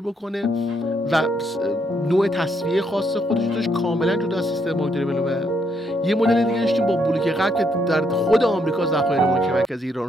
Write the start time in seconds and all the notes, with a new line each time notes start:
0.43 A#2
0.82 C#4
1.19 A#4
1.55 C#4
1.90 F3
2.25 C#4
2.61 A#4
2.96 C#4
3.30 A#2
3.66 F3
4.00 A#4
4.37 C#4
4.73 F3
5.11 C#4
5.48 A#4
5.88 C#4
6.25 A#2 F5
6.43 A#4
6.62 C#4 C#5
6.81 F5
6.99 C#5
7.18 A#4
7.36 C#4 C#5
7.55 F5
7.74 F3 C#5
7.92 A#4
8.09 C#4 C#5
8.27 F5
8.43 C#5
8.64 A#4
8.81 C#4 C#5
8.99 F5
9.18 F#2 F#5
9.35 A#4
9.51 C#4 C#5